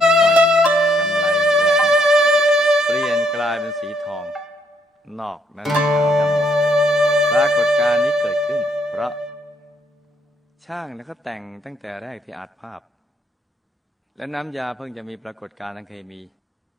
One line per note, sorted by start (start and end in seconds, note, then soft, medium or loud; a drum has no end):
0.00 1.79 E3 medium
0.00 0.35 E5 medium
0.00 0.67 E5 loud
0.00 0.69 E5 loud
0.36 0.63 E5 medium
0.64 2.46 D5 medium
0.64 4.36 D5 loud
0.64 4.37 D5 loud
0.64 high woodblock medium
1.79 high woodblock soft
1.79 low woodblock medium
2.46 2.77 C#5 medium
2.77 3.08 C5 medium
3.03 high woodblock medium
3.08 4.32 B4 medium
4.35 low woodblock soft
5.65 12.28 D3 medium
5.70 11.35 A3 medium
5.75 10.51 D4 medium
5.75 9.21 D5 medium
5.75 9.23 D5 loud
5.75 9.24 D5 loud
5.75 high woodblock medium